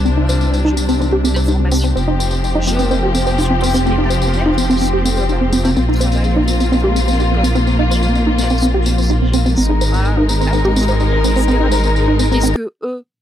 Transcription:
Already playing: C2 C3 G3 D4
0.05 C4, tambourine
0.17 D#4
0.29 C5, tambourine
0.41 tambourine
0.54 tambourine
0.65 D#4
0.77 C4, tambourine
0.89 C4, tambourine
1.00 C4, tambourine
1.12 G4
1.24 C4, tambourine
1.36 C5, tambourine
1.48 D#4, tambourine
1.60 C4
1.71 C4, tambourine
1.84 C4, tambourine
1.96 F1 F3 C4 G4, tambourine
2.08 D#4
2.19 C5, tambourine
2.31 tambourine
2.44 tambourine
2.55 D#4
2.67 C4, tambourine
2.79 C4, tambourine
2.91 C4, tambourine
3.03 G4
3.15 C4, tambourine
3.27 C5, tambourine
3.38 D#4, tambourine
3.51 C4
3.62 C4, tambourine
3.74 C4, tambourine
3.86 C4, tambourine
3.98 D#4
4.10 C5, tambourine
4.22 tambourine
4.34 tambourine
4.46 D#4
4.58 C4, tambourine
4.70 C4, tambourine
4.81 C4, tambourine
4.93 G4
5.05 C4, tambourine
5.17 C5, tambourine
5.29 D#4, tambourine
5.41 C4
5.53 C4, tambourine
5.65 C4, tambourine
5.77 A#1 A#3 C4 F4, tambourine
5.89 D#4
6.01 C5, tambourine
6.12 tambourine
6.24 tambourine
6.36 D#4
6.48 C4, tambourine
6.60 C4, tambourine
6.72 C4, tambourine
6.84 G4
6.96 C4, tambourine
7.08 C5, tambourine
7.20 D#4, tambourine
7.32 C4
7.43 C4, tambourine
7.55 C4, tambourine
7.67 C4, tambourine
7.79 D#4
7.91 C5, tambourine
8.03 tambourine
8.15 tambourine
8.27 D#4
8.38 C4, tambourine
8.50 C4, tambourine
8.62 C4, tambourine
8.74 G4
8.86 C4, tambourine
8.98 C5, tambourine
9.10 D#4, tambourine
9.22 C4
9.33 C4, tambourine
9.46 C4, tambourine
9.57 G#1 G#3 C4 D#4 A#4, tambourine
9.70 D#4
9.81 C5, tambourine
9.94 tambourine
10.05 tambourine
10.17 D#4
10.29 C4, tambourine
10.41 C4, tambourine
10.53 C4, tambourine
10.65 G4
10.76 C4, tambourine
10.88 C5, tambourine
11.00 D#4, tambourine
11.13 C4
11.24 C4, tambourine
11.36 C4, tambourine
11.48 C4, tambourine
11.60 D#4
11.72 C5, tambourine
11.84 tambourine
11.96 tambourine
12.08 D#4
12.19 C4, tambourine
12.32 C4, tambourine
12.43 C4, tambourine

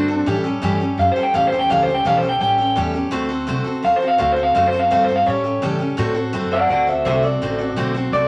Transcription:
Already playing: G2 D4
0.08 C4 F#4 A4
0.26 A2 E3 G3 C#4 G4 A4
0.44 G3 C#4 G4 A4
0.62 G2 A2 E3 G3 C#4 G4 A4
0.80 G3 C#4 G4 A4
0.98 F#2 G3 C#4 G4 A4 F5
1.12 C5
1.16 G3 C#4 G4 A4, muted upright bass stroke
1.23 G5
1.34 E2 A2 E3 G3 C#4 G4 A4 F5
1.47 C5
1.52 G3 C#4 G4 A4
1.59 G5
1.69 C#2 A2 E3 G3 C#4 G4 A4 F5
1.83 C5
1.87 G3 C#4 G4 A4
1.94 G5
2.05 B1 A2 E3 G3 C#4 G4 A4 F5
2.17 C5
2.23 G3 C#4 G4 A4
2.29 G5
2.40 A1 G3 C#4 G4 A4 G5
2.58 G3 C#4 G4 A4
2.76 E2 A2 E3 G3 C#4 G4 A4
2.94 G3 C#4 G4 A4
3.11 D2 D3 A3 C4 F#4 A4
3.29 C4 F#4 A4
3.47 C2 D3 A3 C4 F#4 A4
3.64 C4 F#4 A4
3.82 E2 A3 C4 F#4 A4 F5
3.96 C5
4.00 C4 F#4 A4
4.08 F5
4.18 D2 D3 A3 C4 F#4 A4 F5
4.33 A4 C5
4.38 C4 F#4
4.43 F5
4.55 F#2 D3 A3 C4 F#4 A4 F5
4.67 C5
4.73 C4 F#4 A4
4.80 F5
4.91 G2 D3 A3 C4 F#4 A4 F5
5.04 C5
5.08 C4 F#4 A4
5.16 F5
5.26 A2 G3 C#4 G4 A4 C#5
5.44 G3 C#4 G4 A4
5.62 A2 C#3 E3 G3 C#4 G4 A4
5.79 G3 C#4 G4 A4
5.97 A2 D3 A3 C4 F#4 A4
6.15 C4 F#4 A4
6.33 F#2 D3 A3 C4 F#4 A4
6.51 C4 F#4 A4 D5 F#5
6.69 D2 A3 C4 F#4 A4 D5 F#5
6.87 C4 F#4 A4 C5 E5
7.05 C2 D3 A3 C4 F#4 A4 C5 E5
7.23 C4 F#4 A4 D5
7.42 A1 D3 A3 C4 F#4 A4
7.58 C4 F#4 A4
7.77 B1 D3 A3 C4 F#4 A4
7.94 C4 F#4 A4
8.13 C2 A3 C4 F#4 A4 D5

